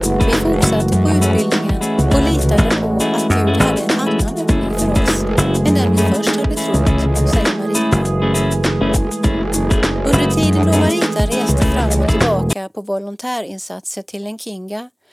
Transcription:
Already playing: wobble bass F#1, analog synth pad E3 G#3 A3 F#4
0.03 closed hi-hat, shaker
0.20 clean electric guitar A3 C#4 E4 G#4, kick, cross-stick, closed hi-hat, shaker
0.33 wobble bass F#1, snare, closed hi-hat, shaker
0.62 slap bass F#1, clean electric guitar A3 C#4 E4 F#4, shaker
0.80 closed hi-hat, shaker
0.92 wobble bass F#2, closed hi-hat, shaker
1.21 clean electric guitar A3 C#4 E4 G#4, closed hi-hat, shaker
1.38 closed hi-hat, shaker
1.51 snare, closed hi-hat, shaker
1.69 kick
1.81 clean electric guitar A3 C#4 E4 G#4, shaker
1.99 wobble bass C#2, closed hi-hat, shaker
2.11 clean electric guitar A3 C#4 E4 G#4, kick, closed hi-hat, shaker
2.41 closed hi-hat, shaker
2.58 slap bass A1, clean electric guitar A3 C#4 E4 G#4, kick, cross-stick, closed hi-hat, shaker
2.70 snare, closed hi-hat, shaker
3.00 clean electric guitar A3 C#4 E4 G#4, closed hi-hat, shaker
3.18 closed hi-hat, shaker
3.30 slap bass F#2, closed hi-hat, shaker
3.47 clean electric guitar A3 C#4 E4 G#4
3.60 slap bass A1, clean electric guitar A3 C#4 E4 G#4, closed hi-hat, shaker
3.77 closed hi-hat, shaker
3.80 closed hi-hat
3.83 closed hi-hat
3.86 snare, closed hi-hat
3.90 closed hi-hat, shaker
3.98 closed hi-hat
4.03 clean electric guitar E4, closed hi-hat
4.07 clean electric guitar A3 C#4 G#4
4.19 kick, shaker
4.28 closed hi-hat
4.37 shaker
4.48 wobble bass F#1, clean electric guitar A3 C#4 E4 G#4, analog synth pad G#4, kick, closed hi-hat, shaker
4.78 closed hi-hat, shaker
4.95 clean electric guitar A3 C#4 E4 G#4, kick, cross-stick, closed hi-hat, shaker
4.98 closed hi-hat
5.02 closed hi-hat
5.04 closed hi-hat
5.06 wobble bass F#1, snare, closed hi-hat, shaker
5.08 closed hi-hat
5.38 slap bass F#1, clean electric guitar A3 C#4 E4 F#4, shaker
5.55 closed hi-hat, shaker
5.67 wobble bass F#2, closed hi-hat, shaker
5.97 clean electric guitar A3 C#4 E4 G#4, closed hi-hat, shaker
6.14 closed hi-hat, shaker
6.27 snare, closed hi-hat, shaker
6.44 kick
6.57 clean electric guitar A3 C#4 E4 G#4, shaker
6.74 wobble bass C#2, closed hi-hat, shaker
6.86 clean electric guitar A3 C#4 E4 G#4, kick, closed hi-hat, shaker
7.16 closed hi-hat, shaker
7.33 clean electric guitar A3 C#4 E4 G#4, kick, cross-stick, closed hi-hat, shaker
7.45 snare, closed hi-hat, shaker
7.75 clean electric guitar A3 C#4 E4 G#4, shaker
7.92 slap bass F#1, closed hi-hat, shaker
8.05 closed hi-hat, shaker
8.22 clean electric guitar A3 C#4 E4 G#4
8.34 clean electric guitar A3 C#4 E4 G#4, closed hi-hat, shaker
8.51 closed hi-hat, shaker
8.64 snare, closed hi-hat, shaker
8.81 wobble bass F#1, clean electric guitar A3 C#4 E4 G#4
8.94 kick, shaker
9.11 closed hi-hat, shaker
9.23 wobble bass F#1, clean electric guitar A3 C#4 E4 G#4, kick, closed hi-hat, shaker
9.53 closed hi-hat, shaker
9.70 clean electric guitar A3 C#4 E4 G#4, kick, cross-stick, closed hi-hat, shaker
9.83 wobble bass F#1, snare, closed hi-hat, shaker
10.13 slap bass F#1, clean electric guitar A3 C#4 E4 F#4, shaker
10.30 closed hi-hat, shaker
10.43 wobble bass F#2, closed hi-hat, shaker
10.53 closed hi-hat
10.63 closed hi-hat
10.73 clean electric guitar A3 C#4 E4 G#4, closed hi-hat, shaker
10.89 closed hi-hat, shaker
11.02 snare, closed hi-hat, shaker
11.19 kick
11.31 clean electric guitar A3 C#4 E4 G#4, shaker
11.49 wobble bass C#2, closed hi-hat, shaker
11.61 clean electric guitar A3 C#4 E4 G#4, kick, closed hi-hat, shaker
11.79 snare
11.91 closed hi-hat, shaker
12.08 wobble bass F#1, clean electric guitar A3 C#4 E4 G#4, kick, cross-stick, closed hi-hat, shaker
12.20 slap bass E1, snare, closed hi-hat, shaker
12.50 shaker

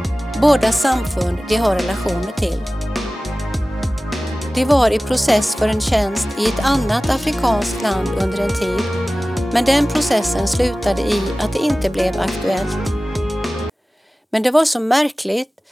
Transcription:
Already playing: analog synth pad A#3 C#4 F4 F5
0.05 detuned saw bass A#1, analog synth pad D#5, kick, closed hi-hat
0.19 closed hi-hat
0.34 detuned saw bass A#1, closed hi-hat
0.48 closed hi-hat
0.63 detuned saw bass A#1, snare, closed hi-hat
0.92 detuned saw bass A#1, closed hi-hat
1.07 kick, closed hi-hat
1.21 detuned saw bass F2, kick, closed hi-hat
1.50 detuned saw bass A#1, closed hi-hat
1.65 closed hi-hat
1.79 detuned saw bass A#1, snare, closed hi-hat
1.94 closed hi-hat
2.09 detuned saw bass A#1, closed hi-hat
2.23 closed hi-hat
2.37 detuned saw bass G#1, analog synth pad G#3 C4 D#4 C5, kick, closed hi-hat
2.52 closed hi-hat
2.67 detuned saw bass G#1, closed hi-hat
2.81 closed hi-hat
2.96 detuned saw bass G#1, snare, closed hi-hat
3.25 detuned saw bass G#1, closed hi-hat
3.40 closed hi-hat
3.54 detuned saw bass G#1, kick, closed hi-hat
3.83 detuned saw bass G#1, kick, closed hi-hat
3.98 closed hi-hat
4.12 detuned saw bass D#2, snare, closed hi-hat
4.27 closed hi-hat
4.41 detuned saw bass D#2, closed hi-hat
4.56 closed hi-hat
4.71 detuned saw bass C#2, analog synth pad C#4 F4 A#4 C#5, kick, closed hi-hat
4.85 closed hi-hat
5.00 detuned saw bass C#2, closed hi-hat
5.14 closed hi-hat
5.29 detuned saw bass C#2, snare, closed hi-hat
5.43 closed hi-hat
5.58 detuned saw bass C#2, closed hi-hat
5.73 kick, closed hi-hat
5.87 detuned saw bass G#1, kick, closed hi-hat
6.02 closed hi-hat
6.16 detuned saw bass C#2, snare, closed hi-hat
6.31 closed hi-hat
6.46 detuned saw bass G#1, snare, closed hi-hat, high tom
6.60 closed hi-hat, high tom
6.75 detuned saw bass G#1, closed hi-hat, mid tom
6.89 closed hi-hat, mid tom
7.04 detuned saw bass A#1, fm electric piano A#2 A#3 C#4 F4 A#4, analog synth pad F3 A#3, alto saxophone D#4, kick, closed hi-hat, crash
7.18 closed hi-hat
7.33 detuned saw bass A#1, alto saxophone F4, closed hi-hat
7.47 fm electric piano A#2 A#3 C#4 F4 A#4, closed hi-hat
7.62 detuned saw bass A#1, snare, closed hi-hat
7.91 detuned saw bass A#1, alto saxophone G#4, closed hi-hat
8.06 fm electric piano A#2 A#3 C#4 F4 A#4, closed hi-hat
8.20 detuned saw bass A#1, alto saxophone A#4, kick, closed hi-hat
8.49 detuned saw bass A#1, fm electric piano A#2 A#3 C#4 F4 A#4, kick, closed hi-hat
8.64 closed hi-hat
8.79 detuned saw bass F2, snare, closed hi-hat
8.93 fm electric piano A#2 A#3 C#4 F4 A#4, closed hi-hat
9.08 detuned saw bass F2, alto saxophone F#4, closed hi-hat
9.22 closed hi-hat
9.37 detuned saw bass A#1, fm electric piano A#2 A#3 C#4 F4 A#4, alto saxophone F4, kick, closed hi-hat
9.51 closed hi-hat
9.66 detuned saw bass A#1, closed hi-hat
9.81 fm electric piano A#2 A#3 C#4 F4 A#4, closed hi-hat
9.95 detuned saw bass A#1, alto saxophone F4, snare, closed hi-hat
10.24 detuned saw bass A#1, closed hi-hat
10.39 fm electric piano A#2 A#3 C#4 F4 A#4, kick, closed hi-hat
10.53 detuned saw bass F2, alto saxophone F4, kick, closed hi-hat
10.83 detuned saw bass A#1, fm electric piano A#2 A#3 C#4 F4 A#4, closed hi-hat
10.97 closed hi-hat
11.12 detuned saw bass A#1, snare, closed hi-hat
11.26 fm electric piano A#2 A#3 C#4 F4 A#4, closed hi-hat
11.41 detuned saw bass A#1, closed hi-hat
11.55 closed hi-hat
11.70 detuned saw bass G#1, fm electric piano G#2 G#3 C4 D#4 G#4, analog synth pad D#3 G#3 C4 G#4 C5, alto saxophone D#4, kick, closed hi-hat
11.84 closed hi-hat
11.99 detuned saw bass G#1, alto saxophone F4, closed hi-hat
12.13 fm electric piano G#2 G#3 C4 D#4 G#4, closed hi-hat
12.28 detuned saw bass G#1, snare, closed hi-hat
12.57 detuned saw bass G#1, alto saxophone F#4, closed hi-hat
12.72 fm electric piano G#2 G#3 C4 D#4 G#4, closed hi-hat
12.79 alto saxophone A#4
12.86 detuned saw bass G#1, alto saxophone G#4, kick, closed hi-hat
13.15 detuned saw bass G#1, fm electric piano G#2 G#3 C4 D#4 G#4, kick, closed hi-hat
13.30 closed hi-hat
13.44 detuned saw bass D#2, snare, closed hi-hat
13.59 fm electric piano G#2 G#3 C4 D#4 G#4, closed hi-hat

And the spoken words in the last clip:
båda samfund de har relationer till. De var i process för en tjänst i ett annat afrikanskt land under en tid men den processen slutade i att det inte blev aktuellt. Men det var så märkligt.